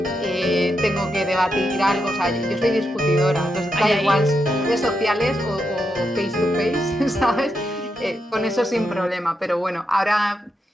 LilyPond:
<<
  \new Staff \with { instrumentName = "Harpsichord" } { \time 3/4 \key ees \major \tempo 4 = 81 bes'16 c''16 d''8 ees''16 f''16 g''16 bes''16 aes''16 g''16 f''16 ees''16 | bes'16 c''16 d''8 ees''16 f''16 g''16 f''16 ees''16 d''16 c''16 bes'16 | ees'16 f'16 g'8 aes'16 bes'16 c''16 d''16 c''16 bes'16 aes'16 f'16 | f'4 ees'4 r4 | }
  \new Staff \with { instrumentName = "Harpsichord" } { \clef bass \time 3/4 \key ees \major << { bes2 c'4 | bes2 bes4 | aes2 bes4 | bes2. | } \\ { g,8 f,8 ees,8 g,8 aes,8 aes8 | bes,8 c8 d8 f8 ees8 d8 | c8 g,8 ees,8 g,8 bes,8 f,8 | ees8 g8 aes8 bes8 g8 f8 | } >> }
>>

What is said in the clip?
eh, tengo que debatir algo, o sea, yo, soy discutidora, entonces da igual si redes sociales o, face to face, ¿sabes? Eh, con eso sin problema, pero bueno, ahora